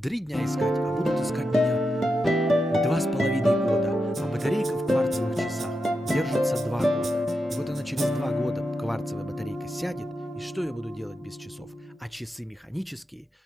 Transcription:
0.32 D3 F3 C4 F4
0.57 A4 C5
1.05 A3 C4 D#4 C5
1.29 B2 A4
1.53 A3 C4 D#4 D#5
2.02 F5
2.24 E3 B3 D4 G4 E5
2.50 D5
2.74 F#5
2.96 G3 C#4 E4
3.19 A2 G4 E5
3.44 G3 C#4 E4 D5
3.68 C#5
3.93 A4
4.15 D3 F3 C4 F4, shaker
4.40 shaker
4.45 A4
4.64 shaker
4.88 F3 C4 C5, shaker
5.12 A2, shaker
5.36 F3 C4 E5, shaker
5.59 shaker
5.84 F5, shaker
6.07 D3 F3 C4 E5, shaker
6.32 C5 D5, shaker
6.56 shaker
6.79 F3 C4, shaker
6.83 D5
7.03 A2, shaker
7.28 F3 C4, shaker
7.51 shaker
7.75 shaker
7.97 D3 F3 F4 D5, shaker
8.02 C4

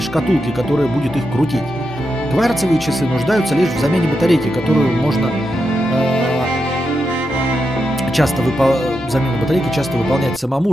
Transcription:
Already playing: C2 C3 C4 E4 G4
0.17 B1 B2 B3 D4 F4
0.42 A3
0.63 G3 D4 E4 F4 G4
0.85 F3
1.08 B1 B2 G3 D4
1.30 D3
1.52 E3 D4 F4 G4
1.76 D3
1.97 C2 C3 E4 A4
2.20 D3
2.42 E3 C4 E4 G4
2.65 F3
2.86 C2 C3 G3 E4
3.09 E3
3.31 G3 C4 E4 G4
3.53 B3
3.75 A1 A2 C4 E4 A4
3.97 B3
4.19 A3 C4 D4 E4 A4
4.42 G3
4.63 A1 A2 A3 E4
4.86 E3
5.08 A3 C4 E4 A4
5.31 G3
5.52 F1 F2 A3 F4
5.97 C4 F4 A4
6.19 B3
6.41 F1 F2 C4 G4
6.64 C4
6.85 C4 D4 F4 A4
7.08 C4
7.29 C2 C3 C4 E4
7.53 B3
7.75 A3 C4 E4 G4
7.97 G3
8.19 D2 D3 F3 D4 F4
8.65 B3 F4
9.11 C2 C3 E4
9.35 D3
9.57 E3 C4 E4 G4
9.80 F3
10.03 F1 F2 G3 C4 F4 A4
10.27 F3

